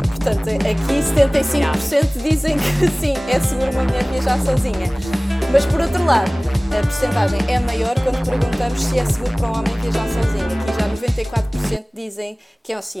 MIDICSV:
0, 0, Header, 1, 5, 480
1, 0, Start_track
1, 0, Key_signature, 0, "minor"
1, 0, Tempo, 566038
1, 993, Time_signature, 4, 2, 24, 8
1, 9976, End_track
2, 0, Start_track
2, 0, Title_t, "Grand piano"
2, 0, Program_c, 0, 0
2, 754, Note_on_c, 0, 57, 88
2, 754, Note_on_c, 0, 60, 81
2, 754, Note_on_c, 0, 64, 84
2, 754, Note_on_c, 0, 67, 96
2, 1341, Note_off_c, 0, 57, 0
2, 1341, Note_off_c, 0, 60, 0
2, 1341, Note_off_c, 0, 64, 0
2, 1341, Note_off_c, 0, 67, 0
2, 1375, Note_on_c, 0, 57, 97
2, 1375, Note_on_c, 0, 60, 89
2, 1376, Note_on_c, 0, 64, 93
2, 1376, Note_on_c, 0, 67, 105
2, 1546, Note_off_c, 0, 60, 0
2, 1547, Note_off_c, 0, 57, 0
2, 1547, Note_off_c, 0, 64, 0
2, 1547, Note_off_c, 0, 67, 0
2, 2673, Note_on_c, 0, 60, 83
2, 2673, Note_on_c, 0, 67, 99
2, 2674, Note_on_c, 0, 55, 89
2, 2674, Note_on_c, 0, 64, 84
2, 3260, Note_off_c, 0, 60, 0
2, 3260, Note_off_c, 0, 67, 0
2, 3261, Note_off_c, 0, 55, 0
2, 3261, Note_off_c, 0, 64, 0
2, 3296, Note_on_c, 0, 55, 97
2, 3296, Note_on_c, 0, 64, 93
2, 3297, Note_on_c, 0, 60, 88
2, 3298, Note_on_c, 0, 67, 111
2, 3467, Note_off_c, 0, 55, 0
2, 3467, Note_off_c, 0, 60, 0
2, 3467, Note_off_c, 0, 64, 0
2, 3468, Note_off_c, 0, 67, 0
2, 4593, Note_on_c, 0, 67, 100
2, 4594, Note_on_c, 0, 55, 90
2, 4594, Note_on_c, 0, 60, 82
2, 4594, Note_on_c, 0, 64, 83
2, 5180, Note_off_c, 0, 67, 0
2, 5181, Note_off_c, 0, 55, 0
2, 5181, Note_off_c, 0, 60, 0
2, 5181, Note_off_c, 0, 64, 0
2, 5212, Note_on_c, 0, 60, 90
2, 5213, Note_on_c, 0, 55, 97
2, 5213, Note_on_c, 0, 67, 107
2, 5214, Note_on_c, 0, 64, 88
2, 5385, Note_off_c, 0, 60, 0
2, 5386, Note_off_c, 0, 55, 0
2, 5386, Note_off_c, 0, 64, 0
2, 5386, Note_off_c, 0, 67, 0
2, 7134, Note_on_c, 0, 67, 104
2, 7135, Note_on_c, 0, 57, 97
2, 7136, Note_on_c, 0, 60, 85
2, 7136, Note_on_c, 0, 64, 89
2, 7306, Note_off_c, 0, 57, 0
2, 7306, Note_off_c, 0, 67, 0
2, 7307, Note_off_c, 0, 60, 0
2, 7307, Note_off_c, 0, 64, 0
2, 8433, Note_on_c, 0, 57, 90
2, 8433, Note_on_c, 0, 60, 83
2, 8433, Note_on_c, 0, 64, 82
2, 8433, Note_on_c, 0, 67, 102
2, 9020, Note_off_c, 0, 57, 0
2, 9020, Note_off_c, 0, 60, 0
2, 9020, Note_off_c, 0, 64, 0
2, 9020, Note_off_c, 0, 67, 0
2, 9054, Note_on_c, 0, 57, 97
2, 9054, Note_on_c, 0, 60, 89
2, 9054, Note_on_c, 0, 64, 86
2, 9055, Note_on_c, 0, 67, 108
2, 9226, Note_off_c, 0, 57, 0
2, 9226, Note_off_c, 0, 60, 0
2, 9226, Note_off_c, 0, 64, 0
2, 9226, Note_off_c, 0, 67, 0
2, 9976, End_track
3, 0, Start_track
3, 0, Title_t, "Tenor saxophone"
3, 0, Program_c, 1, 66
3, 750, Note_on_c, 1, 64, 93
3, 952, Note_off_c, 1, 64, 0
3, 987, Note_on_c, 1, 62, 87
3, 1081, Note_off_c, 1, 62, 0
3, 1129, Note_on_c, 1, 62, 76
3, 1194, Note_off_c, 1, 62, 0
3, 2910, Note_on_c, 1, 60, 90
3, 3002, Note_off_c, 1, 60, 0
3, 3050, Note_on_c, 1, 60, 77
3, 3115, Note_off_c, 1, 60, 0
3, 4493, Note_on_c, 1, 64, 89
3, 4557, Note_off_c, 1, 64, 0
3, 4592, Note_on_c, 1, 64, 78
3, 4683, Note_off_c, 1, 64, 0
3, 4731, Note_on_c, 1, 62, 88
3, 4796, Note_off_c, 1, 62, 0
3, 4832, Note_on_c, 1, 62, 78
3, 4923, Note_off_c, 1, 62, 0
3, 5693, Note_on_c, 1, 62, 95
3, 6357, Note_off_c, 1, 62, 0
3, 6752, Note_on_c, 1, 60, 93
3, 6843, Note_off_c, 1, 60, 0
3, 6897, Note_on_c, 1, 60, 82
3, 6959, Note_off_c, 1, 60, 0
3, 8436, Note_on_c, 1, 64, 97
3, 8635, Note_off_c, 1, 64, 0
3, 8673, Note_on_c, 1, 62, 91
3, 8763, Note_off_c, 1, 62, 0
3, 8816, Note_on_c, 1, 62, 81
3, 8878, Note_off_c, 1, 62, 0
3, 9976, End_track
4, 0, Start_track
4, 0, Title_t, "Wobble bass"
4, 0, Program_c, 2, 39
4, 36, Note_on_c, 2, 33, 97
4, 393, Note_off_c, 2, 33, 0
4, 416, Note_on_c, 2, 33, 97
4, 872, Note_off_c, 2, 33, 0
4, 895, Note_on_c, 2, 33, 98
4, 1112, Note_off_c, 2, 33, 0
4, 1134, Note_on_c, 2, 38, 97
4, 1457, Note_off_c, 2, 38, 0
4, 1473, Note_on_c, 2, 36, 97
4, 1591, Note_off_c, 2, 36, 0
4, 2093, Note_on_c, 2, 31, 96
4, 2551, Note_off_c, 2, 31, 0
4, 2814, Note_on_c, 2, 33, 95
4, 2897, Note_off_c, 2, 33, 0
4, 2914, Note_on_c, 2, 36, 98
4, 3138, Note_off_c, 2, 36, 0
4, 3156, Note_on_c, 2, 36, 101
4, 3379, Note_off_c, 2, 36, 0
4, 3396, Note_on_c, 2, 36, 97
4, 3858, Note_off_c, 2, 36, 0
4, 3875, Note_on_c, 2, 36, 97
4, 4232, Note_off_c, 2, 36, 0
4, 4257, Note_on_c, 2, 36, 100
4, 4713, Note_off_c, 2, 36, 0
4, 4737, Note_on_c, 2, 36, 96
4, 4953, Note_off_c, 2, 36, 0
4, 4979, Note_on_c, 2, 40, 99
4, 5299, Note_off_c, 2, 40, 0
4, 5316, Note_on_c, 2, 40, 96
4, 5433, Note_off_c, 2, 40, 0
4, 5457, Note_on_c, 2, 36, 98
4, 5778, Note_off_c, 2, 36, 0
4, 5795, Note_on_c, 2, 43, 100
4, 6153, Note_off_c, 2, 43, 0
4, 6179, Note_on_c, 2, 36, 101
4, 6634, Note_off_c, 2, 36, 0
4, 6756, Note_on_c, 2, 33, 101
4, 6978, Note_off_c, 2, 33, 0
4, 6995, Note_on_c, 2, 33, 98
4, 7218, Note_off_c, 2, 33, 0
4, 7233, Note_on_c, 2, 33, 96
4, 7697, Note_off_c, 2, 33, 0
4, 7716, Note_on_c, 2, 33, 99
4, 8073, Note_off_c, 2, 33, 0
4, 8097, Note_on_c, 2, 33, 98
4, 8553, Note_off_c, 2, 33, 0
4, 8576, Note_on_c, 2, 33, 100
4, 8792, Note_off_c, 2, 33, 0
4, 8816, Note_on_c, 2, 38, 98
4, 9138, Note_off_c, 2, 38, 0
4, 9156, Note_on_c, 2, 36, 97
4, 9273, Note_off_c, 2, 36, 0
4, 9778, Note_on_c, 2, 31, 98
4, 9976, Note_off_c, 2, 31, 0
4, 9976, End_track
5, 0, Start_track
5, 0, Title_t, "Drums"
5, 34, Note_on_c, 9, 36, 110
5, 34, Note_on_c, 9, 69, 51
5, 37, Note_on_c, 9, 42, 64
5, 119, Note_off_c, 9, 36, 0
5, 119, Note_off_c, 9, 69, 0
5, 122, Note_off_c, 9, 42, 0
5, 175, Note_on_c, 9, 69, 25
5, 179, Note_on_c, 9, 40, 57
5, 179, Note_on_c, 9, 42, 41
5, 259, Note_off_c, 9, 69, 0
5, 263, Note_off_c, 9, 40, 0
5, 263, Note_off_c, 9, 42, 0
5, 273, Note_on_c, 9, 36, 60
5, 274, Note_on_c, 9, 69, 89
5, 358, Note_off_c, 9, 36, 0
5, 359, Note_off_c, 9, 69, 0
5, 417, Note_on_c, 9, 42, 53
5, 417, Note_on_c, 9, 69, 41
5, 501, Note_off_c, 9, 42, 0
5, 502, Note_off_c, 9, 69, 0
5, 512, Note_on_c, 9, 38, 123
5, 512, Note_on_c, 9, 42, 70
5, 513, Note_on_c, 9, 69, 49
5, 597, Note_off_c, 9, 38, 0
5, 597, Note_off_c, 9, 42, 0
5, 598, Note_off_c, 9, 69, 0
5, 655, Note_on_c, 9, 42, 40
5, 656, Note_on_c, 9, 69, 28
5, 740, Note_off_c, 9, 42, 0
5, 741, Note_off_c, 9, 69, 0
5, 752, Note_on_c, 9, 69, 104
5, 754, Note_on_c, 9, 46, 65
5, 837, Note_off_c, 9, 69, 0
5, 839, Note_off_c, 9, 46, 0
5, 896, Note_on_c, 9, 69, 40
5, 898, Note_on_c, 9, 40, 42
5, 898, Note_on_c, 9, 42, 56
5, 981, Note_off_c, 9, 69, 0
5, 982, Note_off_c, 9, 40, 0
5, 982, Note_off_c, 9, 42, 0
5, 991, Note_on_c, 9, 69, 55
5, 994, Note_on_c, 9, 36, 122
5, 994, Note_on_c, 9, 42, 70
5, 1076, Note_off_c, 9, 69, 0
5, 1079, Note_off_c, 9, 36, 0
5, 1079, Note_off_c, 9, 42, 0
5, 1135, Note_on_c, 9, 69, 24
5, 1138, Note_on_c, 9, 40, 40
5, 1138, Note_on_c, 9, 42, 41
5, 1219, Note_off_c, 9, 69, 0
5, 1222, Note_off_c, 9, 40, 0
5, 1222, Note_off_c, 9, 42, 0
5, 1232, Note_on_c, 9, 69, 103
5, 1317, Note_off_c, 9, 69, 0
5, 1370, Note_on_c, 9, 69, 44
5, 1378, Note_on_c, 9, 42, 55
5, 1455, Note_off_c, 9, 69, 0
5, 1463, Note_off_c, 9, 42, 0
5, 1467, Note_on_c, 9, 69, 58
5, 1476, Note_on_c, 9, 38, 127
5, 1476, Note_on_c, 9, 42, 69
5, 1552, Note_off_c, 9, 69, 0
5, 1561, Note_off_c, 9, 38, 0
5, 1561, Note_off_c, 9, 42, 0
5, 1613, Note_on_c, 9, 69, 30
5, 1618, Note_on_c, 9, 42, 39
5, 1698, Note_off_c, 9, 69, 0
5, 1703, Note_off_c, 9, 42, 0
5, 1713, Note_on_c, 9, 36, 113
5, 1714, Note_on_c, 9, 69, 91
5, 1717, Note_on_c, 9, 46, 62
5, 1798, Note_off_c, 9, 36, 0
5, 1799, Note_off_c, 9, 69, 0
5, 1802, Note_off_c, 9, 46, 0
5, 1855, Note_on_c, 9, 69, 42
5, 1859, Note_on_c, 9, 42, 58
5, 1940, Note_off_c, 9, 69, 0
5, 1943, Note_off_c, 9, 42, 0
5, 1953, Note_on_c, 9, 69, 51
5, 1954, Note_on_c, 9, 36, 114
5, 1955, Note_on_c, 9, 42, 65
5, 2038, Note_off_c, 9, 36, 0
5, 2038, Note_off_c, 9, 69, 0
5, 2040, Note_off_c, 9, 42, 0
5, 2091, Note_on_c, 9, 69, 29
5, 2100, Note_on_c, 9, 42, 40
5, 2176, Note_off_c, 9, 69, 0
5, 2185, Note_off_c, 9, 42, 0
5, 2187, Note_on_c, 9, 69, 98
5, 2197, Note_on_c, 9, 38, 64
5, 2272, Note_off_c, 9, 69, 0
5, 2282, Note_off_c, 9, 38, 0
5, 2334, Note_on_c, 9, 40, 37
5, 2334, Note_on_c, 9, 42, 56
5, 2336, Note_on_c, 9, 69, 44
5, 2419, Note_off_c, 9, 40, 0
5, 2419, Note_off_c, 9, 42, 0
5, 2421, Note_off_c, 9, 69, 0
5, 2426, Note_on_c, 9, 69, 51
5, 2435, Note_on_c, 9, 38, 122
5, 2435, Note_on_c, 9, 42, 71
5, 2511, Note_off_c, 9, 69, 0
5, 2520, Note_off_c, 9, 38, 0
5, 2520, Note_off_c, 9, 42, 0
5, 2575, Note_on_c, 9, 36, 62
5, 2578, Note_on_c, 9, 42, 40
5, 2579, Note_on_c, 9, 69, 26
5, 2659, Note_off_c, 9, 36, 0
5, 2663, Note_off_c, 9, 42, 0
5, 2663, Note_off_c, 9, 69, 0
5, 2672, Note_on_c, 9, 46, 62
5, 2672, Note_on_c, 9, 69, 97
5, 2757, Note_off_c, 9, 46, 0
5, 2757, Note_off_c, 9, 69, 0
5, 2813, Note_on_c, 9, 69, 39
5, 2816, Note_on_c, 9, 40, 41
5, 2816, Note_on_c, 9, 42, 57
5, 2898, Note_off_c, 9, 69, 0
5, 2901, Note_off_c, 9, 40, 0
5, 2901, Note_off_c, 9, 42, 0
5, 2906, Note_on_c, 9, 69, 62
5, 2913, Note_on_c, 9, 36, 126
5, 2915, Note_on_c, 9, 42, 68
5, 2991, Note_off_c, 9, 69, 0
5, 2998, Note_off_c, 9, 36, 0
5, 3000, Note_off_c, 9, 42, 0
5, 3057, Note_on_c, 9, 42, 39
5, 3058, Note_on_c, 9, 69, 27
5, 3142, Note_off_c, 9, 42, 0
5, 3142, Note_off_c, 9, 69, 0
5, 3151, Note_on_c, 9, 69, 87
5, 3236, Note_off_c, 9, 69, 0
5, 3294, Note_on_c, 9, 36, 113
5, 3297, Note_on_c, 9, 69, 41
5, 3379, Note_off_c, 9, 36, 0
5, 3382, Note_off_c, 9, 69, 0
5, 3392, Note_on_c, 9, 69, 53
5, 3397, Note_on_c, 9, 38, 127
5, 3397, Note_on_c, 9, 42, 67
5, 3477, Note_off_c, 9, 69, 0
5, 3482, Note_off_c, 9, 38, 0
5, 3482, Note_off_c, 9, 42, 0
5, 3535, Note_on_c, 9, 69, 27
5, 3538, Note_on_c, 9, 42, 40
5, 3620, Note_off_c, 9, 69, 0
5, 3623, Note_off_c, 9, 42, 0
5, 3632, Note_on_c, 9, 69, 89
5, 3637, Note_on_c, 9, 46, 61
5, 3717, Note_off_c, 9, 69, 0
5, 3722, Note_off_c, 9, 46, 0
5, 3777, Note_on_c, 9, 69, 38
5, 3778, Note_on_c, 9, 42, 54
5, 3862, Note_off_c, 9, 42, 0
5, 3862, Note_off_c, 9, 69, 0
5, 3874, Note_on_c, 9, 36, 114
5, 3876, Note_on_c, 9, 69, 56
5, 3877, Note_on_c, 9, 42, 66
5, 3959, Note_off_c, 9, 36, 0
5, 3961, Note_off_c, 9, 42, 0
5, 3961, Note_off_c, 9, 69, 0
5, 4012, Note_on_c, 9, 69, 28
5, 4017, Note_on_c, 9, 40, 55
5, 4017, Note_on_c, 9, 42, 39
5, 4097, Note_off_c, 9, 69, 0
5, 4101, Note_off_c, 9, 40, 0
5, 4101, Note_off_c, 9, 42, 0
5, 4113, Note_on_c, 9, 69, 108
5, 4114, Note_on_c, 9, 36, 66
5, 4198, Note_off_c, 9, 36, 0
5, 4198, Note_off_c, 9, 69, 0
5, 4257, Note_on_c, 9, 42, 53
5, 4258, Note_on_c, 9, 69, 44
5, 4342, Note_off_c, 9, 42, 0
5, 4342, Note_off_c, 9, 69, 0
5, 4354, Note_on_c, 9, 38, 127
5, 4354, Note_on_c, 9, 42, 70
5, 4364, Note_on_c, 9, 69, 59
5, 4439, Note_off_c, 9, 38, 0
5, 4439, Note_off_c, 9, 42, 0
5, 4448, Note_off_c, 9, 69, 0
5, 4495, Note_on_c, 9, 69, 31
5, 4497, Note_on_c, 9, 42, 37
5, 4580, Note_off_c, 9, 69, 0
5, 4581, Note_off_c, 9, 42, 0
5, 4594, Note_on_c, 9, 46, 61
5, 4597, Note_on_c, 9, 69, 101
5, 4679, Note_off_c, 9, 46, 0
5, 4682, Note_off_c, 9, 69, 0
5, 4734, Note_on_c, 9, 69, 43
5, 4735, Note_on_c, 9, 40, 41
5, 4735, Note_on_c, 9, 42, 55
5, 4819, Note_off_c, 9, 69, 0
5, 4820, Note_off_c, 9, 40, 0
5, 4820, Note_off_c, 9, 42, 0
5, 4834, Note_on_c, 9, 36, 123
5, 4834, Note_on_c, 9, 42, 68
5, 4835, Note_on_c, 9, 69, 54
5, 4918, Note_off_c, 9, 36, 0
5, 4919, Note_off_c, 9, 42, 0
5, 4920, Note_off_c, 9, 69, 0
5, 4973, Note_on_c, 9, 40, 40
5, 4973, Note_on_c, 9, 42, 38
5, 4976, Note_on_c, 9, 69, 30
5, 5058, Note_off_c, 9, 40, 0
5, 5058, Note_off_c, 9, 42, 0
5, 5061, Note_off_c, 9, 69, 0
5, 5065, Note_on_c, 9, 69, 92
5, 5150, Note_off_c, 9, 69, 0
5, 5209, Note_on_c, 9, 69, 40
5, 5215, Note_on_c, 9, 42, 54
5, 5293, Note_off_c, 9, 69, 0
5, 5299, Note_off_c, 9, 42, 0
5, 5311, Note_on_c, 9, 38, 126
5, 5311, Note_on_c, 9, 42, 67
5, 5312, Note_on_c, 9, 69, 50
5, 5395, Note_off_c, 9, 38, 0
5, 5395, Note_off_c, 9, 42, 0
5, 5397, Note_off_c, 9, 69, 0
5, 5447, Note_on_c, 9, 69, 25
5, 5455, Note_on_c, 9, 42, 37
5, 5532, Note_off_c, 9, 69, 0
5, 5539, Note_off_c, 9, 42, 0
5, 5551, Note_on_c, 9, 69, 92
5, 5553, Note_on_c, 9, 36, 110
5, 5553, Note_on_c, 9, 46, 61
5, 5636, Note_off_c, 9, 69, 0
5, 5638, Note_off_c, 9, 36, 0
5, 5638, Note_off_c, 9, 46, 0
5, 5690, Note_on_c, 9, 69, 41
5, 5694, Note_on_c, 9, 42, 54
5, 5775, Note_off_c, 9, 69, 0
5, 5779, Note_off_c, 9, 42, 0
5, 5792, Note_on_c, 9, 42, 62
5, 5793, Note_on_c, 9, 69, 60
5, 5794, Note_on_c, 9, 36, 118
5, 5877, Note_off_c, 9, 42, 0
5, 5878, Note_off_c, 9, 36, 0
5, 5878, Note_off_c, 9, 69, 0
5, 5928, Note_on_c, 9, 69, 27
5, 5934, Note_on_c, 9, 42, 38
5, 6013, Note_off_c, 9, 69, 0
5, 6019, Note_off_c, 9, 42, 0
5, 6033, Note_on_c, 9, 38, 63
5, 6036, Note_on_c, 9, 69, 100
5, 6118, Note_off_c, 9, 38, 0
5, 6120, Note_off_c, 9, 69, 0
5, 6169, Note_on_c, 9, 69, 38
5, 6175, Note_on_c, 9, 40, 36
5, 6175, Note_on_c, 9, 42, 50
5, 6254, Note_off_c, 9, 69, 0
5, 6260, Note_off_c, 9, 40, 0
5, 6260, Note_off_c, 9, 42, 0
5, 6270, Note_on_c, 9, 69, 54
5, 6275, Note_on_c, 9, 38, 127
5, 6275, Note_on_c, 9, 42, 66
5, 6355, Note_off_c, 9, 69, 0
5, 6359, Note_off_c, 9, 38, 0
5, 6359, Note_off_c, 9, 42, 0
5, 6409, Note_on_c, 9, 69, 29
5, 6415, Note_on_c, 9, 36, 62
5, 6416, Note_on_c, 9, 42, 37
5, 6494, Note_off_c, 9, 69, 0
5, 6500, Note_off_c, 9, 36, 0
5, 6501, Note_off_c, 9, 42, 0
5, 6512, Note_on_c, 9, 69, 104
5, 6516, Note_on_c, 9, 46, 64
5, 6597, Note_off_c, 9, 69, 0
5, 6601, Note_off_c, 9, 46, 0
5, 6650, Note_on_c, 9, 69, 41
5, 6659, Note_on_c, 9, 40, 39
5, 6659, Note_on_c, 9, 42, 55
5, 6734, Note_off_c, 9, 69, 0
5, 6744, Note_off_c, 9, 40, 0
5, 6744, Note_off_c, 9, 42, 0
5, 6754, Note_on_c, 9, 36, 119
5, 6755, Note_on_c, 9, 69, 52
5, 6756, Note_on_c, 9, 42, 63
5, 6839, Note_off_c, 9, 36, 0
5, 6839, Note_off_c, 9, 69, 0
5, 6841, Note_off_c, 9, 42, 0
5, 6887, Note_on_c, 9, 69, 28
5, 6897, Note_on_c, 9, 42, 36
5, 6972, Note_off_c, 9, 69, 0
5, 6981, Note_off_c, 9, 42, 0
5, 6989, Note_on_c, 9, 69, 96
5, 7074, Note_off_c, 9, 69, 0
5, 7133, Note_on_c, 9, 69, 39
5, 7135, Note_on_c, 9, 36, 107
5, 7135, Note_on_c, 9, 42, 52
5, 7218, Note_off_c, 9, 69, 0
5, 7220, Note_off_c, 9, 36, 0
5, 7220, Note_off_c, 9, 42, 0
5, 7227, Note_on_c, 9, 69, 55
5, 7233, Note_on_c, 9, 38, 119
5, 7233, Note_on_c, 9, 42, 65
5, 7312, Note_off_c, 9, 69, 0
5, 7318, Note_off_c, 9, 38, 0
5, 7318, Note_off_c, 9, 42, 0
5, 7371, Note_on_c, 9, 69, 24
5, 7374, Note_on_c, 9, 42, 37
5, 7456, Note_off_c, 9, 69, 0
5, 7459, Note_off_c, 9, 42, 0
5, 7467, Note_on_c, 9, 69, 95
5, 7470, Note_on_c, 9, 46, 66
5, 7552, Note_off_c, 9, 69, 0
5, 7555, Note_off_c, 9, 46, 0
5, 7607, Note_on_c, 9, 69, 39
5, 7612, Note_on_c, 9, 42, 52
5, 7692, Note_off_c, 9, 69, 0
5, 7697, Note_off_c, 9, 42, 0
5, 7708, Note_on_c, 9, 69, 53
5, 7711, Note_on_c, 9, 42, 62
5, 7715, Note_on_c, 9, 36, 114
5, 7793, Note_off_c, 9, 69, 0
5, 7795, Note_off_c, 9, 42, 0
5, 7799, Note_off_c, 9, 36, 0
5, 7849, Note_on_c, 9, 69, 28
5, 7850, Note_on_c, 9, 40, 54
5, 7850, Note_on_c, 9, 42, 36
5, 7933, Note_off_c, 9, 69, 0
5, 7935, Note_off_c, 9, 40, 0
5, 7935, Note_off_c, 9, 42, 0
5, 7951, Note_on_c, 9, 69, 86
5, 7954, Note_on_c, 9, 36, 63
5, 8036, Note_off_c, 9, 69, 0
5, 8039, Note_off_c, 9, 36, 0
5, 8091, Note_on_c, 9, 42, 51
5, 8091, Note_on_c, 9, 69, 45
5, 8175, Note_off_c, 9, 69, 0
5, 8176, Note_off_c, 9, 42, 0
5, 8191, Note_on_c, 9, 38, 121
5, 8191, Note_on_c, 9, 42, 64
5, 8192, Note_on_c, 9, 69, 55
5, 8276, Note_off_c, 9, 38, 0
5, 8276, Note_off_c, 9, 42, 0
5, 8276, Note_off_c, 9, 69, 0
5, 8330, Note_on_c, 9, 69, 29
5, 8331, Note_on_c, 9, 42, 36
5, 8414, Note_off_c, 9, 69, 0
5, 8416, Note_off_c, 9, 42, 0
5, 8428, Note_on_c, 9, 46, 67
5, 8434, Note_on_c, 9, 69, 99
5, 8513, Note_off_c, 9, 46, 0
5, 8519, Note_off_c, 9, 69, 0
5, 8570, Note_on_c, 9, 69, 42
5, 8571, Note_on_c, 9, 40, 40
5, 8571, Note_on_c, 9, 42, 52
5, 8655, Note_off_c, 9, 69, 0
5, 8656, Note_off_c, 9, 40, 0
5, 8656, Note_off_c, 9, 42, 0
5, 8670, Note_on_c, 9, 42, 61
5, 8670, Note_on_c, 9, 69, 51
5, 8674, Note_on_c, 9, 36, 114
5, 8754, Note_off_c, 9, 69, 0
5, 8755, Note_off_c, 9, 42, 0
5, 8759, Note_off_c, 9, 36, 0
5, 8808, Note_on_c, 9, 69, 23
5, 8814, Note_on_c, 9, 40, 40
5, 8814, Note_on_c, 9, 42, 35
5, 8893, Note_off_c, 9, 69, 0
5, 8898, Note_off_c, 9, 40, 0
5, 8898, Note_off_c, 9, 42, 0
5, 8901, Note_on_c, 9, 69, 85
5, 8986, Note_off_c, 9, 69, 0
5, 9050, Note_on_c, 9, 69, 38
5, 9055, Note_on_c, 9, 42, 52
5, 9134, Note_off_c, 9, 69, 0
5, 9139, Note_off_c, 9, 42, 0
5, 9152, Note_on_c, 9, 69, 54
5, 9153, Note_on_c, 9, 38, 114
5, 9153, Note_on_c, 9, 42, 61
5, 9237, Note_off_c, 9, 69, 0
5, 9238, Note_off_c, 9, 38, 0
5, 9238, Note_off_c, 9, 42, 0
5, 9288, Note_on_c, 9, 69, 24
5, 9294, Note_on_c, 9, 42, 36
5, 9373, Note_off_c, 9, 69, 0
5, 9379, Note_off_c, 9, 42, 0
5, 9394, Note_on_c, 9, 36, 102
5, 9395, Note_on_c, 9, 46, 66
5, 9396, Note_on_c, 9, 69, 82
5, 9479, Note_off_c, 9, 36, 0
5, 9480, Note_off_c, 9, 46, 0
5, 9481, Note_off_c, 9, 69, 0
5, 9533, Note_on_c, 9, 42, 52
5, 9533, Note_on_c, 9, 69, 35
5, 9618, Note_off_c, 9, 42, 0
5, 9618, Note_off_c, 9, 69, 0
5, 9630, Note_on_c, 9, 42, 62
5, 9634, Note_on_c, 9, 36, 105
5, 9635, Note_on_c, 9, 69, 52
5, 9715, Note_off_c, 9, 42, 0
5, 9719, Note_off_c, 9, 36, 0
5, 9720, Note_off_c, 9, 69, 0
5, 9774, Note_on_c, 9, 42, 36
5, 9781, Note_on_c, 9, 69, 27
5, 9858, Note_off_c, 9, 42, 0
5, 9866, Note_off_c, 9, 69, 0
5, 9872, Note_on_c, 9, 38, 61
5, 9875, Note_on_c, 9, 69, 82
5, 9956, Note_off_c, 9, 38, 0
5, 9960, Note_off_c, 9, 69, 0
5, 9976, End_track
0, 0, End_of_file